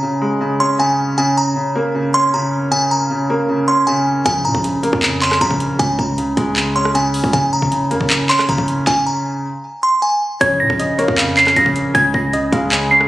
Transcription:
Already playing: C#3 A#5
0.03 C#3
0.21 G#3
0.41 C#3
0.60 C#4 C6
0.79 C#3 G#5
1.18 C#3 G#5
1.37 A#5
1.56 C#3
1.76 A#3
1.95 C#3
2.14 C#4 C6
2.34 C#3 A#5
2.71 C#3 G#5
2.91 A#5
3.11 C#3
3.30 A#3
3.49 C#3
3.68 C#4 C6
3.87 C#3 G#5
4.26 A#1 C#3 G#5, kick, closed hi-hat
4.45 A#2 A#5
4.55 A#1, kick
4.64 C#3, closed hi-hat
4.83 A#3, closed hi-hat
4.93 F2, kick
5.02 C#3, clap, closed hi-hat
5.22 C#4 C6, clap, closed hi-hat
5.32 cross-stick, clap
5.41 A#1 C#3 A#5, kick, closed hi-hat
5.51 kick
5.60 closed hi-hat
5.79 C#2 C#3 G#5, kick, closed hi-hat
5.99 C#2 A#5, kick
6.18 C#3, closed hi-hat
6.37 C#2 G#3, kick, closed hi-hat
6.56 C#3, clap, closed hi-hat
6.76 C#4 C6
6.85 cross-stick
6.94 C#3 G#5, closed hi-hat
7.14 open hi-hat
7.24 C#2, kick
7.33 F#1 C#3 G#5, kick, closed hi-hat
7.53 F1 A#5
7.62 F#1, kick
7.71 C#3, closed hi-hat
7.91 F#2 A#3, closed hi-hat
8.01 F#1, kick
8.10 C#3, clap, closed hi-hat
8.29 C#4 C6, clap, closed hi-hat
8.39 cross-stick, clap
8.49 F#1 C#3 A#5, kick, closed hi-hat
8.58 F#1, kick
8.68 closed hi-hat
8.87 G#5, kick, snare
9.06 A#5
9.83 C6
10.02 G#5
10.41 A#1 C#3 C#5 G#6, kick, closed hi-hat
10.60 A#2 A#6
10.70 A#1, kick
10.79 C#3 D#5, closed hi-hat
10.98 A#3 C#5, closed hi-hat
11.08 F2, kick
11.17 C#3 F5, clap, closed hi-hat
11.37 C#4 C7, clap, closed hi-hat
11.47 cross-stick, clap
11.56 A#1 C#3 A#6, kick, closed hi-hat
11.66 kick
11.76 closed hi-hat
11.94 C#2 C#3 G#5 G#6, kick, closed hi-hat
12.14 C#2 A#6, kick
12.33 C#3 D#5, closed hi-hat
12.52 C#2 G#3 F5, kick, closed hi-hat
12.71 C#3 G#5, clap, closed hi-hat
12.91 C#4 C7
13.01 cross-stick

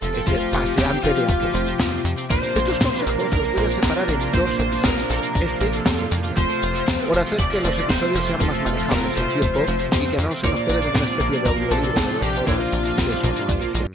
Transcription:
Already playing: C3 F3 F4 A4 A5
0.01 F1 F3, closed hi-hat, shaker
0.14 C4, closed hi-hat, shaker
0.26 F1 F3 A3 C4 F4 G4 C5 F5, kick, closed hi-hat, shaker
0.39 F3, closed hi-hat, shaker
0.52 F1 F4, closed hi-hat, shaker
0.65 F3, closed hi-hat, shaker
0.77 F1 F3 G4 G5, kick, snare, closed hi-hat, shaker
0.90 C4, shaker
1.03 F1 F3 F4 F5, closed hi-hat, shaker
1.16 F3, closed hi-hat, shaker
1.28 F1 A3, kick, closed hi-hat, shaker
1.41 F3, shaker
1.54 F1 F3 A3 C4 F4 C5, closed hi-hat, shaker
1.66 F3, closed hi-hat, shaker
1.79 F2 F3, kick, snare, closed hi-hat, shaker
1.92 C4, shaker
2.05 F2 F3, closed hi-hat, shaker
2.17 C4, closed hi-hat, shaker
2.30 A#1 A#2 F3 A#3 D4 F4 C5 C6, kick, closed hi-hat, shaker
2.43 A#3, closed hi-hat, shaker
2.55 A#1 A#4, closed hi-hat, shaker
2.68 A#3, closed hi-hat, shaker
2.80 A#2 A#3, kick, snare, closed hi-hat, shaker
2.93 F4, shaker
3.03 A#1 A#3 A#4 A#5, closed hi-hat, shaker
3.19 A#3, closed hi-hat, shaker
3.32 A#1 D4 A#4 A#5, kick, closed hi-hat, shaker
3.45 A#3, shaker
3.57 A#1 A#2 A#3 D4 F4 C5, closed hi-hat, shaker
3.70 A#3, closed hi-hat, shaker
3.83 A#1 A#3 A#4 A#5, kick, snare, closed hi-hat, shaker
3.95 F4, shaker
4.08 A#1 A#3, closed hi-hat, shaker
4.20 F4, closed hi-hat, shaker
4.33 A#1 A#2 A#3 D4 F4 C5 C6, kick, closed hi-hat, shaker
4.46 A#3, closed hi-hat, shaker
4.59 A#1 A#4, closed hi-hat, shaker
4.72 A#3, closed hi-hat, shaker
4.84 A#1 A#3 A#4 A#5, kick, snare, closed hi-hat, shaker
4.97 F4, snare, closed hi-hat, shaker
5.10 A#1 A#3 A#4 A#5, closed hi-hat, shaker
5.22 A#3, closed hi-hat, shaker
5.35 A#1 D4, kick, closed hi-hat, shaker
5.48 A#3, shaker
5.60 A#1 A#3, closed hi-hat, shaker
5.73 A#3 A4 A5, closed hi-hat, shaker
5.86 F2 A#3, kick, snare, closed hi-hat, shaker
5.99 F4, shaker
6.11 F2 A#3, closed hi-hat, shaker
6.24 F4, closed hi-hat, shaker
6.36 F1 C3 F3 A3 C4 F4 C5 C6, kick, closed hi-hat, shaker
6.49 F3, closed hi-hat, shaker
6.62 F1 F4, closed hi-hat, shaker
6.75 F3, closed hi-hat, shaker
6.87 F2 F3, kick, snare, closed hi-hat, shaker
7.00 C4, shaker
7.13 F1 F3, closed hi-hat, shaker
7.26 F3, closed hi-hat, shaker
7.39 F1 A3 D5 D6, kick, closed hi-hat, shaker
7.52 F3, shaker
7.64 F1 F3 A3 C4 F4 C5, closed hi-hat, shaker
7.77 F3, closed hi-hat, shaker
7.89 F1 F3 C5 C6, kick, snare, closed hi-hat, shaker
8.02 C4, shaker
8.15 F1 F3, closed hi-hat, shaker
8.27 C4, closed hi-hat, shaker
8.40 F1 F3 A3 C4 F4 A4 C5 A5, kick, closed hi-hat, shaker
8.53 F3, closed hi-hat, shaker
8.66 F1 F4, closed hi-hat, shaker
8.78 F3, closed hi-hat, shaker
8.91 F1 F3 A#4 A#5, kick, snare, closed hi-hat, shaker
9.04 C4, shaker
9.16 F1 F3 C5 C6, closed hi-hat, shaker
9.29 F3, closed hi-hat, shaker
9.42 F1 A3, kick, closed hi-hat, shaker
9.55 F3, shaker
9.67 F1 F3 A3 C4 F4 C5, closed hi-hat, shaker
9.79 F3, closed hi-hat, shaker
9.92 F2 F3, kick, snare, closed hi-hat, shaker
10.06 C4, shaker
10.18 F2 F3, closed hi-hat, shaker
10.31 C4, closed hi-hat, shaker
10.44 A#1 A#2 C3 F3 A#3 D4 F4 C5 D5 D6, kick, closed hi-hat, shaker
10.56 A#3, closed hi-hat, shaker
10.69 A#1 A#4, closed hi-hat, shaker
10.82 A#3, closed hi-hat, shaker
10.94 A#2 A#3, kick, snare, closed hi-hat, shaker
11.07 F4, shaker
11.19 A#1 A#3, closed hi-hat, shaker
11.32 A#3, closed hi-hat, shaker
11.45 A#1 D4 A#4 A#5, kick, closed hi-hat, shaker
11.58 A#3, shaker
11.70 A#1 A#2 A#3 D4 F4 A4 C5 A5, closed hi-hat, shaker
11.83 A#3, closed hi-hat, shaker
11.96 A#1 A#3, kick, snare, closed hi-hat, shaker
12.09 F4, shaker
12.21 A#1 A#3 G4 G5, closed hi-hat, shaker
12.34 F4, closed hi-hat, shaker
12.47 A#1 A#2 A#3 D4 F4 C5 F5, kick, closed hi-hat, shaker
12.60 A#3, closed hi-hat, shaker
12.72 A#1 A#4, closed hi-hat, shaker
12.85 A#3, closed hi-hat, shaker
12.98 A#1 A#3, kick, snare, closed hi-hat, shaker
13.10 F4, snare, shaker
13.23 A#1 A#3, closed hi-hat, mid tom, shaker
13.36 A#3, closed hi-hat, shaker
13.48 A#1 D4, kick, closed hi-hat, shaker
13.61 A#3, closed hi-hat, shaker
13.74 A#1 A#3, closed hi-hat, shaker

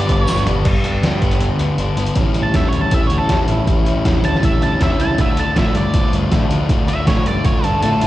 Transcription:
Already playing: G2 D3 G3 B3 D4 G4 D5 B5 D6
0.09 G1 G2 D3 G3 B3, kick, closed hi-hat
0.20 C#5
0.27 G1 D3 G3 B3 D4, snare, closed hi-hat, tambourine
0.37 closed hi-hat
0.46 G1 G3 B3 D4, closed hi-hat, floor tom
0.65 G1 G2 D3 G3 B3 D4 G4, kick, closed hi-hat, crash
0.84 G1, closed hi-hat
1.02 D2 D4, snare, closed hi-hat
1.22 G1 B3, kick, closed hi-hat
1.31 closed hi-hat
1.39 G1 D3, closed hi-hat
1.58 D2 B3, closed hi-hat
1.77 G1 D4, closed hi-hat
1.96 G1 B3, closed hi-hat
2.06 closed hi-hat
2.15 A1 A2 E3 G3 C#4 E4, kick, closed hi-hat
2.34 G3 C#4 E4, closed hi-hat
2.43 A5
2.53 E2 D3 E3 G3 C#4 E4 E5, kick, snare, closed hi-hat
2.68 D2 C#5
2.73 G3, closed hi-hat
2.81 A5
2.91 A1 A2 D3 E3 G3 C#4 E4 E5, kick, closed hi-hat
3.07 D2 E4 C#5, closed hi-hat
3.12 G3 C#4
3.18 A4
3.29 E2 E3 G3 C#4 E4, kick, snare, closed hi-hat
3.48 A1 G3 C#4 E4, closed hi-hat
3.67 A1 A2 E3 G3 C#4 E4, kick, closed hi-hat
3.85 G3 C#4 E4, closed hi-hat
4.05 E2 D3 E3 G3 C#4 E4, kick, snare, closed hi-hat
4.24 D2 G3 A5, closed hi-hat
4.34 snare
4.42 A1 A2 D3 E3 G3 C#4 E4 E5, kick, closed hi-hat
4.62 D2 G3 C#4 E4 A5, closed hi-hat
4.80 E2 E3 G3 C#4 E4 E5, kick, snare, closed hi-hat
4.99 C#2 G3 C#4 E4 A5, closed hi-hat
5.18 D2 D3 A3 D4 F4 E5, kick, closed hi-hat
5.36 A3 D4 F4 A5, closed hi-hat
5.55 A2 D3 F3 A3 D4 F4 E5, kick, snare, closed hi-hat
5.75 G2 A3 D5, closed hi-hat
5.94 D2 D3 F3 A3 D4 F4, kick, closed hi-hat
6.12 G2 A3 D4 F4, closed hi-hat
6.31 A2 D3 A3 D4 F4, kick, snare, closed hi-hat
6.50 D2 A3 D4 F4, closed hi-hat
6.69 D2 D3 A3 D4 F4, kick, closed hi-hat
6.88 A3 D4 F4 E5, closed hi-hat
7.06 A2 D3 F3 A3 D4 F4 C#5, kick, snare, closed hi-hat
7.26 G2 A3 D5, closed hi-hat
7.44 D2 D3 F3 A3 D4 F4 C#5, kick, closed hi-hat
7.64 G2 A3 D4 F4 A4, closed hi-hat
7.82 A2 D3 A3 D4 F4 A4, closed hi-hat
8.01 G#1 E4 F4, closed hi-hat

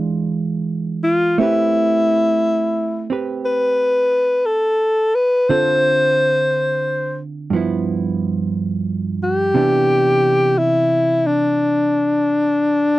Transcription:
Already playing: E3 G#3 D4 F4
1.03 F4
1.38 A3 C4 E4 G4
1.43 B4
3.10 C4 G4 B4
3.46 B4
4.46 A4
5.15 B4
5.49 D3 C4 F4 A4 C5
7.50 G2 F3
7.54 B3 E4
9.23 G4
9.54 C3 E3 B3 D4
10.58 E4
11.26 D4

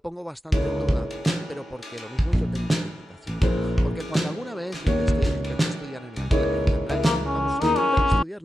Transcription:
0.52 C#2 A#3 D#4 E4 G#4 C#5, kick, ride
0.89 kick
1.11 ride
1.25 snare, hi-hat pedal, ride
1.83 ride
1.98 ride
2.19 kick
2.33 A#1, kick
2.55 ride
2.70 snare, hi-hat pedal, ride
3.27 A1, ride
3.41 A#1 A#3 C#4 E4 G#4 C5, kick, ride
3.78 kick
4.00 ride
4.14 snare, hi-hat pedal, ride
4.72 snare, ride
4.85 D#2 A#3 C#4 D#4 G4 C#5, kick, ride
5.08 kick
5.22 C#2, kick, snare
5.44 ride
5.59 snare, hi-hat pedal, ride
6.16 C2, ride
6.30 C#2 A#3 D#4 E4 G#4 C#5, kick, ride
6.67 kick
6.89 C#2 A#3 E4 G#4 D#5 E5, ride
7.03 A#3, snare, hi-hat pedal, ride
7.26 C#4
7.61 D#2 A#3 D#4 E4 G#4 A#4, snare, ride
7.76 C#4, ride
7.97 kick
8.12 A#1, kick

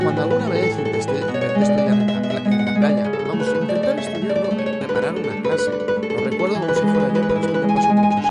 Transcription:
Already playing: A2
0.01 F#4
0.09 E3
0.17 B4
0.24 B4
0.30 B4
0.39 A3
0.47 A4
0.55 A4
0.62 A4
0.71 E3
0.78 A4
0.85 A4
0.93 A4
0.99 E3
1.08 B4
1.14 B4
1.21 B4
1.28 B2
1.34 C#5
1.41 C#5
1.49 C#5
1.55 G#3
1.61 D5
1.69 D5
1.78 D5
1.86 G#3
1.92 E5
2.00 E5
2.08 E5
2.15 B3
2.23 E5
2.30 E5
2.36 E5
2.45 G#3
2.51 F#5
2.59 F#5
2.66 F#5
2.75 G#3
2.82 D5
2.89 D5
2.97 D5
3.04 C#3
3.13 A4
3.19 A4
3.25 A4
3.33 A3
3.40 B4
3.47 B4
3.55 B4
3.61 A3
3.69 D5
3.75 D5
3.83 D5
3.91 C#4
3.98 E5
4.07 E5
4.15 E5
4.22 A3
4.29 D5
4.35 D5
4.44 D5
4.51 A3
4.58 C#5
4.66 C#5
4.73 C#5
4.81 D3
4.89 B4
4.95 B4
5.02 B4
5.09 A3
5.16 A4
5.24 A4
5.30 A4
5.37 A3
5.44 B4
5.51 B4
5.58 B4
5.67 D4
5.72 B4
5.80 B4
5.88 B4
5.96 A3
6.03 A4
6.10 A4
6.18 A4
6.25 A3
6.31 A4
6.39 A4
6.47 A4
6.55 E3
6.62 B4
6.68 B4
6.76 B4
6.81 G#3
6.88 B4
6.95 B4
7.00 B4
7.09 G#3
7.15 B4
7.23 B4
7.29 B4
7.36 E4
7.43 B4
7.48 B4
7.54 B4
7.62 G#3
7.69 G#5
7.76 G#5
7.83 G#5
7.90 G#3
7.97 G#5
8.03 G#5
8.10 G#5
8.17 D3
8.24 G#5

